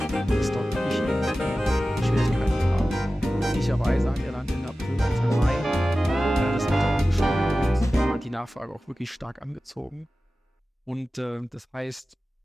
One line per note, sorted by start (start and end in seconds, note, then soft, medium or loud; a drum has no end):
0.00 0.05 D#3 medium
0.00 0.05 A#3 medium
0.00 0.05 C4 medium
0.00 0.05 G4 medium
0.09 0.40 G2 medium
0.09 0.29 C3 medium
0.09 0.20 D#3 medium
0.09 0.30 G3 medium
0.09 0.30 A#3 medium
0.09 0.20 A#3 medium
0.09 0.20 C4 medium
0.09 0.30 D#4 medium
0.09 kick soft
0.09 hi-hat pedal soft
0.09 ride medium
0.13 0.21 G4 medium
0.28 0.70 D#3 medium
0.28 0.40 G#3 medium
0.28 0.40 A#3 medium
0.28 0.40 C4 medium
0.28 0.70 C4 medium
0.28 0.40 D#4 medium
0.28 0.40 G4 medium
0.28 0.70 G4 medium
0.28 0.70 G#4 medium
0.28 kick medium
0.28 crash medium
0.41 0.61 G#2 soft
0.41 0.71 G#2 medium
0.41 0.61 G3 soft
0.41 0.62 C4 soft
0.41 0.62 D#4 medium
0.71 1.03 F2 medium
0.71 0.92 G#2 medium
0.71 0.92 G3 medium
0.71 1.05 G#3 medium
0.71 0.93 C4 medium
0.71 0.93 D#4 medium
0.71 1.05 D#4 medium
0.71 1.05 G4 medium
0.71 1.05 C5 loud
0.71 kick soft
0.71 hi-hat pedal medium
0.71 ride medium
0.90 1.02 G#3 medium
0.90 1.02 A#3 medium
0.90 1.02 C4 medium
0.90 1.02 D#4 medium
0.90 1.02 G4 medium
0.90 ride medium
1.02 1.34 D#2 medium
1.02 1.23 G#2 soft
1.02 1.24 G3 soft
1.02 1.24 C4 medium
1.02 1.25 D#4 soft
1.02 kick soft
1.07 1.23 G3 medium
1.07 1.23 C4 medium
1.07 1.23 D#4 medium
1.07 1.23 A#4 loud
1.22 1.31 D#4 medium
1.22 1.31 G#4 medium
1.22 1.31 C5 medium
1.22 1.31 G5 medium
1.27 1.32 D#3 medium
1.27 1.31 G3 medium
1.27 1.32 C4 medium
1.27 1.31 G#4 medium
1.34 1.46 D2 medium
1.34 1.55 G#2 medium
1.34 1.55 G3 medium
1.34 1.55 C4 medium
1.34 1.56 D#4 medium
1.34 kick soft
1.34 hi-hat pedal medium
1.34 ride medium
1.38 1.55 G3 medium
1.38 1.55 C4 medium
1.38 1.55 D#4 medium
1.38 1.55 A#4 loud
1.45 1.55 C2 medium
1.55 1.65 G#1 medium
1.55 1.68 G#3 medium
1.55 1.68 D#4 medium
1.55 1.68 G4 medium
1.55 1.68 C5 medium
1.65 1.77 C2 medium
1.65 1.86 G#2 soft
1.65 1.86 G3 medium
1.65 1.99 G#3 medium
1.65 1.87 C4 soft
1.65 1.79 D#4 medium
1.65 1.87 D#4 medium
1.65 1.99 D#4 medium
1.65 1.99 G4 medium
1.65 1.79 G#4 medium
1.65 1.99 A#4 loud
1.65 1.79 C5 medium
1.65 1.79 G5 loud
1.65 kick soft
1.65 ride medium
1.76 1.85 G#1 medium
1.86 1.96 G1 medium
1.97 2.28 A#1 medium
1.97 2.17 G#2 medium
1.97 2.18 G3 medium
1.97 2.18 C4 medium
1.97 2.18 D#4 medium
1.97 kick soft
1.97 hi-hat pedal medium
1.97 ride medium
2.01 2.29 D#3 medium
2.01 2.29 C4 medium
2.01 2.29 G4 medium
2.01 2.29 G#4 medium
2.16 2.28 G#3 medium
2.16 2.28 A#3 medium
2.16 2.28 C4 medium
2.16 2.25 D#4 medium
2.16 2.28 D#4 medium
2.16 2.28 G4 medium
2.16 2.25 G#4 medium
2.16 2.24 C5 medium
2.16 2.25 A#5 medium
2.16 snare medium
2.27 2.59 G#1 medium
2.27 2.49 G#2 soft
2.27 2.49 G3 soft
2.27 2.49 C4 soft
2.27 2.50 D#4 medium
2.27 kick soft
2.27 ride medium
2.32 2.49 D#3 medium
2.32 2.49 G#3 medium
2.32 2.49 C4 medium
2.32 2.49 G4 medium
2.47 2.90 D#3 medium
2.47 2.90 G#3 medium
2.47 2.90 C4 medium
2.47 2.90 G4 medium
2.47 kick medium
2.47 crash medium
2.59 2.90 F1 medium
2.59 2.80 G#2 medium
2.59 2.81 G3 medium
2.59 2.81 C4 medium
2.59 2.81 D#4 medium
2.59 hi-hat pedal medium
2.78 2.91 G3 medium
2.78 2.91 B3 medium
2.78 2.91 D4 medium
2.78 2.91 F4 medium
2.78 2.91 B4 medium
2.78 ride soft
2.90 3.22 G1 medium
2.90 3.11 G3 soft
2.90 3.12 B3 medium
2.90 3.04 F4 medium
2.90 3.12 F4 medium
2.90 3.04 A#4 medium
2.90 3.12 A#4 medium
2.90 3.04 B4 medium
2.90 3.04 G5 loud
2.90 kick soft
2.90 ride medium
3.22 3.53 G#1 medium
3.22 3.43 G3 medium
3.22 3.69 G3 medium
3.22 3.43 B3 medium
3.22 3.70 B3 medium
3.22 3.70 D4 medium
3.22 3.43 F4 medium
3.22 3.70 F4 medium
3.22 3.70 A#4 medium
3.22 3.44 A#4 medium
3.22 kick soft
3.22 hi-hat pedal medium
3.22 ride medium
3.42 3.50 F4 medium
3.42 3.50 A#4 medium
3.42 3.50 B4 medium
3.42 3.50 G5 loud
3.42 ride soft
3.54 3.85 A#1 medium
3.54 3.75 G3 medium
3.54 3.75 B3 medium
3.54 3.75 F4 medium
3.54 3.76 A#4 medium
3.54 kick soft
3.54 ride medium
3.84 4.16 B1 medium
3.84 4.06 G3 medium
3.84 4.03 G3 medium
3.84 4.03 B3 medium
3.84 4.07 B3 medium
3.84 4.03 D4 medium
3.84 4.03 F4 medium
3.84 4.07 F4 medium
3.84 4.03 A#4 medium
3.84 4.07 A#4 medium
3.84 kick soft
3.84 hi-hat pedal medium
3.84 ride medium
4.16 4.47 C2 medium
4.16 4.37 C3 medium
4.16 4.38 A#3 medium
4.16 4.38 D#4 medium
4.16 4.38 G4 medium
4.16 kick soft
4.16 ride medium
4.48 4.79 D#2 medium
4.48 4.68 C3 medium
4.48 4.69 A#3 medium
4.48 4.69 D#4 medium
4.48 4.69 G4 medium
4.48 kick soft
4.48 hi-hat pedal medium
4.48 ride medium
4.67 ride soft
4.79 5.10 G2 medium
4.79 5.00 G3 medium
4.79 5.00 B3 medium
4.79 5.01 F4 medium
4.79 5.01 A#4 medium
4.79 kick soft
4.79 ride medium
4.97 5.27 D3 medium
4.97 5.27 F3 medium
4.97 5.07 F4 medium
4.97 5.27 A#4 medium
4.97 5.07 A#4 medium
4.97 5.29 A#4 medium
4.97 5.07 B4 medium
4.97 5.07 G5 medium
4.97 kick medium
4.97 crash medium
5.01 5.30 B3 medium
5.01 5.29 D4 medium
5.10 5.42 A#2 medium
5.10 5.31 G3 medium
5.10 5.31 B3 medium
5.10 5.32 F4 medium
5.10 5.32 A#4 medium
5.10 hi-hat pedal soft
5.29 5.42 D3 medium
5.29 5.42 F3 medium
5.29 5.41 G#3 medium
5.29 5.43 A#3 medium
5.29 5.42 B3 medium
5.29 5.41 C4 medium
5.29 5.41 D4 medium
5.29 5.43 D4 medium
5.29 5.42 F4 medium
5.29 5.42 G#4 medium
5.29 5.43 B4 medium
5.29 snare medium
5.42 5.73 D2 medium
5.42 5.63 D3 soft
5.42 5.60 F3 medium
5.42 5.61 G#3 medium
5.42 5.63 G#3 medium
5.42 5.62 G#3 medium
5.42 5.61 C4 medium
5.42 5.64 C4 medium
5.42 5.62 D4 medium
5.42 5.64 F4 medium
5.42 5.62 F4 medium
5.42 5.62 C5 loud
5.42 kick medium
5.42 crash medium
5.62 5.91 F3 medium
5.62 5.91 G#3 medium
5.62 5.92 C4 medium
5.62 5.91 D4 medium
5.62 5.92 F4 medium
5.62 5.92 G#4 medium
5.62 5.92 D5 medium
5.73 6.04 F2 medium
5.73 5.94 D3 medium
5.73 5.94 G#3 medium
5.73 5.95 C4 medium
5.73 5.95 F4 medium
5.73 kick soft
5.73 hi-hat pedal medium
5.73 ride medium
5.92 6.05 C4 medium
5.92 6.04 D#4 medium
5.92 6.05 F4 medium
5.92 6.05 G#4 medium
5.92 6.05 D#5 medium
5.92 ride medium
6.04 6.35 C2 medium
6.04 6.25 D3 medium
6.04 6.52 G#3 loud
6.04 6.26 G#3 soft
6.04 6.52 C4 loud
6.04 6.26 C4 medium
6.04 6.53 D4 medium
6.04 6.52 F4 loud
6.04 6.27 F4 medium
6.04 6.53 G#4 medium
6.04 6.53 C5 medium
6.04 6.53 F5 loud
6.04 kick soft
6.04 ride medium
6.24 6.66 G#3 medium
6.24 6.66 C4 medium
6.24 6.66 D4 medium
6.24 6.66 F4 medium
6.24 6.66 G#4 medium
6.36 6.67 G#1 loud
6.36 6.56 D3 medium
6.36 6.57 G#3 medium
6.36 6.57 C4 medium
6.36 6.57 F4 medium
6.36 kick soft
6.36 hi-hat pedal medium
6.36 ride medium
6.56 6.69 C4 medium
6.56 6.68 D#4 medium
6.56 6.70 F4 medium
6.56 6.69 G#4 medium
6.56 6.69 D#5 loud
6.67 6.98 G1 medium
6.67 6.88 G3 soft
6.67 6.97 B3 loud
6.67 6.88 B3 medium
6.67 6.97 D4 loud
6.67 6.98 D4 loud
6.67 6.97 F4 loud
6.67 6.89 F4 medium
6.67 6.89 G#4 medium
6.67 6.98 G#4 loud
6.67 6.98 B4 loud
6.67 6.98 F5 loud
6.67 kick soft
6.67 ride medium
6.99 7.29 F1 loud
6.99 7.19 G3 medium
6.99 7.20 B3 medium
6.99 7.20 F4 medium
6.99 7.20 G#4 medium
6.99 kick soft
6.99 hi-hat pedal medium
6.99 ride medium
7.18 7.29 G#3 medium
7.18 7.29 B3 medium
7.18 7.78 B3 medium
7.18 7.30 D4 medium
7.18 7.78 D4 medium
7.18 7.30 F4 medium
7.18 7.78 F4 loud
7.18 7.30 G4 medium
7.18 7.78 G4 loud
7.18 7.78 B4 medium
7.18 7.78 D5 medium
7.18 7.78 G5 loud
7.18 ride medium
7.30 7.61 G1 medium
7.30 7.51 G3 soft
7.30 7.51 B3 medium
7.30 7.52 F4 medium
7.30 7.52 G#4 medium
7.30 kick soft
7.50 ride medium
7.61 7.92 B1 medium
7.61 7.82 G3 medium
7.61 7.82 B3 medium
7.61 7.82 F4 medium
7.61 7.83 G#4 medium
7.61 hi-hat pedal medium
7.81 snare medium
7.93 8.11 C2 loud
7.93 8.08 C3 medium
7.93 8.11 C3 medium
7.93 8.11 G3 medium
7.93 8.10 A#3 medium
7.93 8.11 A#3 medium
7.93 8.09 A#3 medium
7.93 8.10 C4 medium
7.93 8.11 D4 medium
7.93 8.11 D#4 medium
7.93 8.09 D#4 medium
7.93 8.11 G4 medium
7.93 8.09 G4 medium
7.93 8.12 A#4 medium
7.93 8.12 D#5 medium
7.93 8.12 G5 medium
7.93 8.12 C6 medium
7.93 kick medium
7.93 snare medium
7.93 crash medium